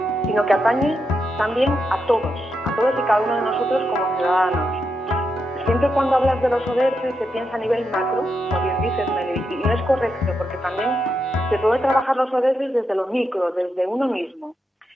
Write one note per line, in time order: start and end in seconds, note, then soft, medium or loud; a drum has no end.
0.00 2.32 E2 medium
0.00 0.56 B2 medium
0.00 1.16 E3 medium
0.00 3.18 F#4 medium
0.00 0.12 G#4 medium
0.00 1.38 B4 medium
0.00 0.94 C#5 medium
0.09 tabla te medium
0.24 tabla ke medium
0.37 tabla te medium
0.52 2.91 B2 medium
0.52 1.10 G#4 medium
0.52 tabla te medium
0.68 tabla te medium
0.82 tabla ke medium
0.96 tabla te medium
1.10 2.96 G#4 medium
1.10 tabla na medium
1.10 tabla ge medium
1.16 1.74 E3 medium
1.38 2.82 B4 medium
1.38 tabla te medium
1.67 2.68 C#5 medium
1.67 tabla tin loud
1.67 tabla ge medium
1.74 3.50 E3 medium
2.23 tabla tin medium
2.23 tabla ge medium
2.32 4.68 E2 medium
2.52 4.83 E5 loud
2.52 tabla na medium
2.66 5.25 C#5 loud
2.66 tabla ke medium
2.81 3.12 B4 medium
2.81 tabla na medium
2.92 5.27 B2 medium
2.96 3.25 G#4 medium
3.12 5.36 B4 medium
3.26 4.51 G#4 medium
3.38 3.96 F#4 medium
3.38 tabla tin medium
3.50 4.10 E3 medium
3.55 7.04 E4 medium
3.95 7.20 F#4 medium
3.95 tabla na medium
4.10 5.87 E3 medium
4.25 tabla na medium
4.51 5.08 G#4 medium
4.51 tabla na medium
4.51 tabla ge medium
4.69 7.05 E2 medium
4.83 tabla te medium
5.08 8.13 G#4 medium
5.08 tabla na medium
5.08 tabla ge medium
5.27 7.63 B2 medium
5.36 6.97 B4 medium
5.36 tabla te medium
5.66 8.22 C#5 medium
5.66 tabla tin loud
5.66 tabla ge loud
5.87 6.46 E3 medium
6.24 tabla tin medium
6.24 tabla ge medium
6.46 8.21 E3 medium
6.52 tabla na medium
6.67 tabla ke medium
6.80 tabla na medium
6.97 7.10 B4 medium
7.05 9.39 E2 medium
7.10 9.36 B4 medium
7.37 tabla tin medium
7.63 9.98 B2 medium
7.94 11.20 F#4 medium
7.94 tabla na medium
8.21 8.80 E3 medium
8.51 9.07 G#4 medium
8.51 tabla na medium
8.51 tabla ge medium
8.79 10.57 E3 medium
8.79 tabla ge soft
9.08 12.02 G#4 medium
9.08 tabla te medium
9.22 tabla te medium
9.36 11.75 E2 medium
9.36 12.02 B4 medium
9.36 tabla ke medium
9.51 tabla te medium
9.63 11.36 C#5 medium
9.63 tabla tin loud
9.63 tabla ge medium
9.99 12.02 B2 medium
10.22 tabla tin medium
10.22 tabla ge medium
10.50 tabla na medium
10.57 11.16 E3 medium
10.78 11.92 F#5 loud
10.78 tabla na medium
11.06 12.02 E5 medium
11.06 tabla te medium
11.16 12.02 E3 medium
11.34 12.02 C#5 medium
11.34 tabla na medium
11.34 tabla ge medium
11.75 12.02 E2 medium
11.90 12.02 F#5 loud
11.90 tabla na medium